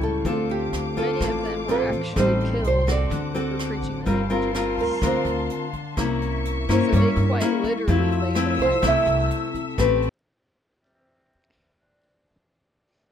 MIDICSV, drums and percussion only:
0, 0, Header, 1, 2, 480
1, 0, Start_track
1, 0, Tempo, 476569
1, 252, Time_signature, 4, 2, 24, 8
1, 10167, End_track
2, 0, Start_track
2, 0, Title_t, "Drums"
2, 10, Note_on_c, 9, 42, 23
2, 11, Note_on_c, 9, 36, 21
2, 111, Note_off_c, 9, 42, 0
2, 112, Note_off_c, 9, 36, 0
2, 251, Note_on_c, 9, 36, 52
2, 251, Note_on_c, 9, 42, 37
2, 352, Note_off_c, 9, 36, 0
2, 352, Note_off_c, 9, 42, 0
2, 495, Note_on_c, 9, 42, 22
2, 595, Note_off_c, 9, 42, 0
2, 734, Note_on_c, 9, 37, 52
2, 734, Note_on_c, 9, 42, 38
2, 834, Note_off_c, 9, 37, 0
2, 834, Note_off_c, 9, 42, 0
2, 976, Note_on_c, 9, 36, 21
2, 977, Note_on_c, 9, 42, 23
2, 1076, Note_off_c, 9, 36, 0
2, 1078, Note_off_c, 9, 42, 0
2, 1216, Note_on_c, 9, 36, 59
2, 1217, Note_on_c, 9, 37, 53
2, 1217, Note_on_c, 9, 42, 38
2, 1316, Note_off_c, 9, 36, 0
2, 1318, Note_off_c, 9, 37, 0
2, 1318, Note_off_c, 9, 42, 0
2, 1459, Note_on_c, 9, 42, 26
2, 1560, Note_off_c, 9, 42, 0
2, 1699, Note_on_c, 9, 42, 39
2, 1800, Note_off_c, 9, 42, 0
2, 1938, Note_on_c, 9, 36, 21
2, 1940, Note_on_c, 9, 42, 26
2, 2038, Note_off_c, 9, 36, 0
2, 2040, Note_off_c, 9, 42, 0
2, 2178, Note_on_c, 9, 36, 54
2, 2180, Note_on_c, 9, 37, 52
2, 2180, Note_on_c, 9, 42, 39
2, 2279, Note_off_c, 9, 36, 0
2, 2280, Note_off_c, 9, 37, 0
2, 2280, Note_off_c, 9, 42, 0
2, 2420, Note_on_c, 9, 42, 26
2, 2521, Note_off_c, 9, 42, 0
2, 2661, Note_on_c, 9, 42, 42
2, 2761, Note_off_c, 9, 42, 0
2, 2896, Note_on_c, 9, 36, 22
2, 2899, Note_on_c, 9, 37, 57
2, 2899, Note_on_c, 9, 42, 26
2, 2997, Note_off_c, 9, 36, 0
2, 3000, Note_off_c, 9, 37, 0
2, 3000, Note_off_c, 9, 42, 0
2, 3136, Note_on_c, 9, 36, 55
2, 3136, Note_on_c, 9, 42, 42
2, 3237, Note_off_c, 9, 36, 0
2, 3237, Note_off_c, 9, 42, 0
2, 3378, Note_on_c, 9, 42, 28
2, 3479, Note_off_c, 9, 42, 0
2, 3617, Note_on_c, 9, 37, 55
2, 3617, Note_on_c, 9, 42, 43
2, 3718, Note_off_c, 9, 37, 0
2, 3718, Note_off_c, 9, 42, 0
2, 3855, Note_on_c, 9, 36, 22
2, 3860, Note_on_c, 9, 42, 23
2, 3956, Note_off_c, 9, 36, 0
2, 3961, Note_off_c, 9, 42, 0
2, 4095, Note_on_c, 9, 36, 51
2, 4099, Note_on_c, 9, 42, 38
2, 4196, Note_off_c, 9, 36, 0
2, 4199, Note_off_c, 9, 42, 0
2, 4337, Note_on_c, 9, 42, 25
2, 4438, Note_off_c, 9, 42, 0
2, 4577, Note_on_c, 9, 37, 56
2, 4577, Note_on_c, 9, 42, 37
2, 4678, Note_off_c, 9, 37, 0
2, 4678, Note_off_c, 9, 42, 0
2, 4815, Note_on_c, 9, 36, 23
2, 4820, Note_on_c, 9, 42, 25
2, 4916, Note_off_c, 9, 36, 0
2, 4921, Note_off_c, 9, 42, 0
2, 5054, Note_on_c, 9, 36, 53
2, 5056, Note_on_c, 9, 37, 54
2, 5056, Note_on_c, 9, 42, 41
2, 5155, Note_off_c, 9, 36, 0
2, 5156, Note_off_c, 9, 37, 0
2, 5156, Note_off_c, 9, 42, 0
2, 5297, Note_on_c, 9, 42, 29
2, 5397, Note_off_c, 9, 42, 0
2, 5536, Note_on_c, 9, 42, 41
2, 5637, Note_off_c, 9, 42, 0
2, 5774, Note_on_c, 9, 42, 28
2, 5775, Note_on_c, 9, 36, 24
2, 5875, Note_off_c, 9, 42, 0
2, 5876, Note_off_c, 9, 36, 0
2, 6016, Note_on_c, 9, 36, 57
2, 6017, Note_on_c, 9, 37, 57
2, 6017, Note_on_c, 9, 42, 45
2, 6117, Note_off_c, 9, 36, 0
2, 6118, Note_off_c, 9, 37, 0
2, 6118, Note_off_c, 9, 42, 0
2, 6261, Note_on_c, 9, 42, 27
2, 6362, Note_off_c, 9, 42, 0
2, 6499, Note_on_c, 9, 42, 48
2, 6599, Note_off_c, 9, 42, 0
2, 6737, Note_on_c, 9, 36, 22
2, 6742, Note_on_c, 9, 37, 57
2, 6742, Note_on_c, 9, 42, 26
2, 6838, Note_off_c, 9, 36, 0
2, 6843, Note_off_c, 9, 37, 0
2, 6843, Note_off_c, 9, 42, 0
2, 6977, Note_on_c, 9, 36, 59
2, 6980, Note_on_c, 9, 42, 44
2, 7078, Note_off_c, 9, 36, 0
2, 7081, Note_off_c, 9, 42, 0
2, 7217, Note_on_c, 9, 42, 29
2, 7318, Note_off_c, 9, 42, 0
2, 7455, Note_on_c, 9, 37, 58
2, 7455, Note_on_c, 9, 42, 43
2, 7556, Note_off_c, 9, 37, 0
2, 7556, Note_off_c, 9, 42, 0
2, 7695, Note_on_c, 9, 36, 23
2, 7696, Note_on_c, 9, 42, 26
2, 7795, Note_off_c, 9, 36, 0
2, 7797, Note_off_c, 9, 42, 0
2, 7934, Note_on_c, 9, 36, 58
2, 7934, Note_on_c, 9, 42, 42
2, 8035, Note_off_c, 9, 36, 0
2, 8035, Note_off_c, 9, 42, 0
2, 8173, Note_on_c, 9, 42, 26
2, 8274, Note_off_c, 9, 42, 0
2, 8410, Note_on_c, 9, 37, 62
2, 8410, Note_on_c, 9, 42, 43
2, 8511, Note_off_c, 9, 37, 0
2, 8511, Note_off_c, 9, 42, 0
2, 8652, Note_on_c, 9, 36, 25
2, 8652, Note_on_c, 9, 42, 23
2, 8753, Note_off_c, 9, 36, 0
2, 8753, Note_off_c, 9, 42, 0
2, 8891, Note_on_c, 9, 37, 56
2, 8891, Note_on_c, 9, 42, 42
2, 8892, Note_on_c, 9, 36, 55
2, 8992, Note_off_c, 9, 37, 0
2, 8992, Note_off_c, 9, 42, 0
2, 8993, Note_off_c, 9, 36, 0
2, 9135, Note_on_c, 9, 42, 27
2, 9236, Note_off_c, 9, 42, 0
2, 9373, Note_on_c, 9, 42, 41
2, 9474, Note_off_c, 9, 42, 0
2, 9613, Note_on_c, 9, 36, 22
2, 9617, Note_on_c, 9, 42, 26
2, 9714, Note_off_c, 9, 36, 0
2, 9718, Note_off_c, 9, 42, 0
2, 9852, Note_on_c, 9, 36, 60
2, 9853, Note_on_c, 9, 37, 56
2, 9853, Note_on_c, 9, 42, 39
2, 9953, Note_off_c, 9, 36, 0
2, 9954, Note_off_c, 9, 37, 0
2, 9954, Note_off_c, 9, 42, 0
2, 10093, Note_on_c, 9, 42, 27
2, 10167, Note_off_c, 9, 42, 0
2, 10167, End_track
0, 0, End_of_file